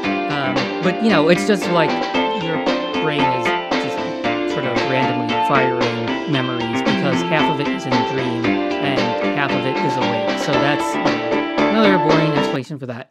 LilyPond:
<<
  \new Staff \with { instrumentName = "Upright piano" } { \time 4/4 \key c \mixolydian \tempo 4 = 114 r1 | r1 | r1 | r1 |
r1 | <e' a' d''>8 <e' a' d''>8 <e' a' d''>8 <e' a' d''>8 <e' a' d''>8 <e' a' d''>8 <e' a' d''>8 <e' a' d''>8 | }
  \new Staff \with { instrumentName = "Clean electric guitar" } { \time 4/4 \key c \mixolydian <d' f'>8 <e' g'>8 <d' g'>8 <d' f'>8 <d' f'>4 <f' a'>8 <e' g'>8 | <a' c''>8 <g' bes'>8 <a' c''>8 <f' a'>8 <f' a'>8 <e' g'>8 <f' a'>8 <c' e'>8 | <d' f'>8 <e' g'>8 <f' a'>8 <d' f'>8 <f' a'>4 <f' bes'>8 <e' g'>8 | <g' c''>8 <g' bes'>8 <g' c''>8 <f' a'>8 <e' a'>8 <e' g'>8 <e' a'>8 <c' e'>8 |
<d' f'>8 <e' g'>8 <f' a'>8 <d' f'>8 <f' a'>4 <g' bes'>8 <e' g'>8 | <e' a'>8. <e' g'>16 <e' g'>8 <e' g'>4 <f' a'>8 <a' c''>8 <g' bes'>8 | }
  \new Staff \with { instrumentName = "Twelve-string acoustic guitar" } { \time 4/4 \key c \mixolydian <g, d f bes d' g'>8 <f bes d' g'>8 <g, d f bes d' g'>8 <f bes d' g'>8 <f bes d' g'>8 <f bes d' g'>8 <g, d f bes d' g'>8 <f bes d' g'>8 | <f c' d' a'>8 <c' d' a'>8 <f c' d' a'>8 <c' d' a'>8 <f c' d' a'>8 <c' d' a'>8 <f c' d' a'>8 <c' d' a'>8 | <bes, d f bes d' a'>8 <f bes d' a'>8 <bes, d f bes d' a'>8 <f bes d' a'>8 <f bes d' a'>8 <f bes d' a'>8 <bes, d f bes d' a'>8 <bes e' g'>8 | <c g bes e' g'>8 <bes e' g'>8 <c g bes e' g'>8 <bes e' g'>8 <g bes e' g'>8 <bes e' g'>8 <c g bes e' g'>8 <bes e' g'>8 |
<g, d f bes d' g'>8 <f bes d' g'>8 <g, d f bes d' g'>8 <f bes d' g'>8 <f bes d' g'>8 <f bes d' g'>8 <g, d f bes d' g'>8 <f bes d' g'>8 | <d a d' e' a'>8 <d' e' a'>8 <a d' e' a'>8 <d' e' a'>8 <d a d' e' a'>8 <d' e' a'>8 <a d' e' a'>8 <d' e' a'>8 | }
  \new Staff \with { instrumentName = "Cello" } { \clef bass \time 4/4 \key c \mixolydian g,8 r16 g,16 g,8 g,8 g,8 g8 g,8 e,8 | f,8 r16 f,16 f,8 f,8 f,8 f8 f,8 a,8 | bes,8 r16 bes,16 bes,8 bes,8 bes,8 bes8 bes,8 c8~ | c8 r16 c16 c8 c8 c8 c'8 c8 f,8 |
g,8 r16 g,16 g,8 g,8 g,8 g8 g,8 c,8 | d,8 r16 d,16 d,8 d,8 d,8 d8 d,8 c,8 | }
  \new DrumStaff \with { instrumentName = "Drums" } \drummode { \time 4/4 <hh bd>8 <hh bd>8 <hh sn>8 hh8 <hh bd>8 <hh bd>8 sn8 sn16 sn16 | <hh bd>8 <hh bd>8 <hh sn>8 hh8 <hh bd>8 <hh bd>8 <hh sn>8 <hho bd>8 | <hh bd>8 <hh bd>8 <hh sn>8 hh8 <hh bd>8 <hh bd>8 <hh sn>8 <hho bd>8 | hh8 <hh bd>8 <hh sn>8 hh8 <hh bd>8 <hh bd>8 <hh sn>8 <hho bd>8 |
<hh bd>8 <hh bd>8 <hh sn>8 hh8 <bd sn>8 sn16 sn16 sn8 sn16 sn16 | <cymc bd>8 <hh bd>8 <hh sn>8 hh8 <hh bd>8 <hh bd>8 <hh sn>8 <hho bd>8 | }
>>